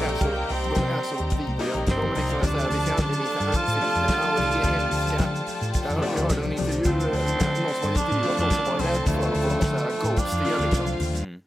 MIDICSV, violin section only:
0, 0, Header, 1, 2, 480
1, 0, Start_track
1, 0, Tempo, 553506
1, 186, Time_signature, 4, 2, 24, 8
1, 9754, End_track
2, 0, Start_track
2, 0, Title_t, "Violin section"
2, 0, Program_c, 0, 48
2, 0, Note_on_c, 0, 67, 80
2, 0, Note_on_c, 0, 79, 95
2, 1601, Note_off_c, 0, 79, 0
2, 1602, Note_off_c, 0, 67, 0
2, 1687, Note_on_c, 0, 69, 68
2, 1691, Note_on_c, 0, 57, 59
2, 1746, Note_on_c, 0, 58, 56
2, 1750, Note_on_c, 0, 70, 67
2, 1753, Note_off_c, 0, 69, 0
2, 1755, Note_off_c, 0, 57, 0
2, 1799, Note_on_c, 0, 60, 60
2, 1804, Note_on_c, 0, 72, 76
2, 1807, Note_off_c, 0, 58, 0
2, 1809, Note_off_c, 0, 70, 0
2, 1852, Note_on_c, 0, 74, 73
2, 1855, Note_on_c, 0, 62, 74
2, 1862, Note_off_c, 0, 60, 0
2, 1864, Note_off_c, 0, 72, 0
2, 1915, Note_on_c, 0, 75, 83
2, 1917, Note_on_c, 0, 63, 76
2, 1924, Note_off_c, 0, 74, 0
2, 1925, Note_off_c, 0, 62, 0
2, 1986, Note_on_c, 0, 65, 77
2, 1987, Note_off_c, 0, 75, 0
2, 1988, Note_off_c, 0, 63, 0
2, 1988, Note_on_c, 0, 77, 89
2, 2045, Note_on_c, 0, 67, 75
2, 2047, Note_off_c, 0, 65, 0
2, 2048, Note_off_c, 0, 77, 0
2, 2048, Note_on_c, 0, 79, 91
2, 2100, Note_on_c, 0, 69, 98
2, 2102, Note_on_c, 0, 81, 111
2, 2105, Note_off_c, 0, 67, 0
2, 2107, Note_off_c, 0, 79, 0
2, 5669, Note_off_c, 0, 69, 0
2, 5671, Note_off_c, 0, 81, 0
2, 5947, Note_on_c, 0, 69, 81
2, 5949, Note_on_c, 0, 81, 87
2, 8790, Note_off_c, 0, 69, 0
2, 8791, Note_off_c, 0, 81, 0
2, 8814, Note_on_c, 0, 65, 82
2, 8814, Note_on_c, 0, 77, 85
2, 9754, Note_off_c, 0, 65, 0
2, 9754, Note_off_c, 0, 77, 0
2, 9754, End_track
0, 0, End_of_file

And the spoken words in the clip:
Är så, de är så vidriga. De är liksom så här, vi ska aldrig visa ansiktena och vi är hemska. Jag, hör, jag hörde en intervju eh, med någon som hade intervjuat de som var rädd för dem, för de var så här ghostiga liksom.